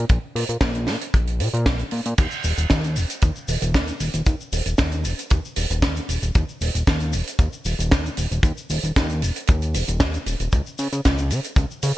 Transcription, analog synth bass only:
0.10 0.19 A#1 medium
0.35 0.44 A#2 medium
0.49 0.57 A#2 medium
0.61 0.89 A#1 loud
0.88 0.97 A#2 medium
1.14 1.41 A#1 medium
1.40 1.49 A#2 medium
1.54 1.68 A#2 medium
1.66 1.84 A#1 medium
1.92 2.01 A#2 medium
2.06 2.14 A#2 medium
2.18 2.27 D#2 medium
2.44 2.53 D#1 medium
2.58 2.66 D#1 medium
2.71 2.98 D#2 loud
2.96 3.05 D#1 medium
3.23 3.32 D#2 medium
3.48 3.57 D#1 medium
3.62 3.76 D#1 loud
3.74 3.92 D#2 medium
4.00 4.10 D#1 medium
4.14 4.22 D#1 medium
4.27 4.36 D#2 medium
4.52 4.62 D#1 medium
4.66 4.75 D#1 medium
4.79 5.06 D#2 loud
5.05 5.14 D#1 medium
5.31 5.40 D#2 medium
5.57 5.66 D#1 medium
5.71 5.84 D#1 loud
5.82 6.01 D#2 medium
6.09 6.18 D#1 medium
6.23 6.31 D#1 medium
6.35 6.45 D#2 medium
6.61 6.70 D#1 medium
6.75 6.83 D#1 medium
6.87 7.15 D#2 loud
7.14 7.23 D#1 medium
7.39 7.48 D#2 medium
7.65 7.75 D#1 medium
7.79 7.93 D#1 loud
7.92 8.10 D#2 medium
8.18 8.27 D#1 medium
8.32 8.40 D#1 medium
8.43 8.53 D#2 loud
8.70 8.79 D#1 medium
8.84 8.92 D#1 medium
8.96 9.24 D#2 loud
9.22 9.31 D#1 medium
9.49 9.76 D#2 medium
9.75 9.84 D#1 medium
9.88 10.02 D#1 medium
10.00 10.18 D#2 medium
10.26 10.36 D#1 medium
10.40 10.49 D#1 medium
10.53 10.62 C#2 medium
10.79 10.88 C#3 medium
10.93 11.01 C#3 medium
11.06 11.33 C#2 loud
11.31 11.40 C#3 medium
11.56 11.66 C#2 medium
11.83 11.92 C#3 medium

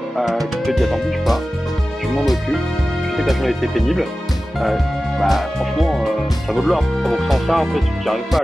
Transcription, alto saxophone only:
0.53 1.30 C5 loud
1.28 1.81 A#4 loud
1.79 2.29 G#4 medium
2.54 4.01 F4 loud
4.56 5.33 F5 loud
5.31 5.81 D#5 medium
5.83 6.28 C#5 medium
6.56 8.03 A#4 loud

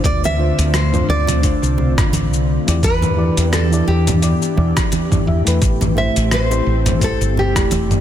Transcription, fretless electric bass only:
0.04 0.50 D2 medium
0.58 1.02 D2 loud
1.08 1.55 D2 medium
1.63 1.98 C2 medium
1.98 2.33 A1 medium
2.33 2.57 C2 medium
2.68 3.29 E2 loud
3.37 3.81 E2 medium
3.87 4.34 E2 medium
4.57 4.72 E2 medium
5.27 5.42 E2 medium
5.47 5.58 E2 medium
5.62 6.08 A1 medium
6.17 6.60 A1 loud
6.66 7.13 A1 medium
7.21 7.56 G1 medium
7.56 7.91 E1 medium
7.91 8.01 G1 medium

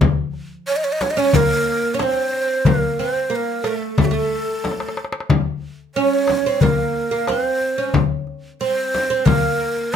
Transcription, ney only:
0.67 0.78 C#5 medium
0.76 0.86 D#5 medium
0.84 0.94 C#5 medium
0.92 1.03 D#5 medium
1.02 1.12 C#5 medium
1.11 1.20 D#5 medium
1.19 1.37 C#5 medium
1.35 1.96 A#4 medium
1.94 2.05 C#5 medium
2.03 2.69 C5 medium
2.67 3.02 A#4 medium
3.01 3.37 C5 medium
3.35 3.69 A#4 medium
3.67 3.99 A4 medium
4.01 4.06 A4 medium
4.05 4.16 F#4 medium
4.14 4.98 A4 medium
5.95 6.63 C#5 medium
6.62 7.30 A#4 medium
7.29 7.95 C5 medium
8.62 9.27 C5 medium
9.26 9.94 A#4 medium

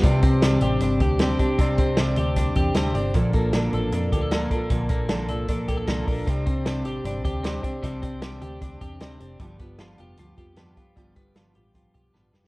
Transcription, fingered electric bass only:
0.03 0.59 C2 loud
0.62 0.78 A1 medium
0.81 0.97 G1 medium
1.01 1.34 D2 loud
1.58 2.14 C2 loud
2.17 2.50 D2 medium
2.56 2.73 E2 loud
2.75 2.92 D2 medium
2.94 3.11 G1 medium
3.14 3.70 A#1 loud
3.73 3.92 A1 medium
3.92 4.09 F2 loud
4.13 4.45 D2 loud
4.71 5.28 A#1 loud
5.28 5.68 C2 medium
5.68 5.85 D2 medium
5.87 6.04 C2 medium
6.07 6.24 A#1 medium
6.27 6.85 C2 loud
6.85 7.02 A1 medium
7.04 7.25 G1 medium
7.25 7.58 D2 medium
7.83 8.39 C2 medium
8.42 8.75 D2 medium
8.81 9.00 E2 medium
9.00 9.17 D2 medium
9.20 9.37 F1 medium
9.40 9.96 G1 loud
9.99 10.16 F1 loud
10.19 10.35 D2 medium
10.38 10.71 F2 medium
10.97 11.53 G1 loud
11.56 11.89 A1 medium
11.94 12.11 B1 medium
12.14 12.31 A1 medium
12.33 12.47 F1 medium

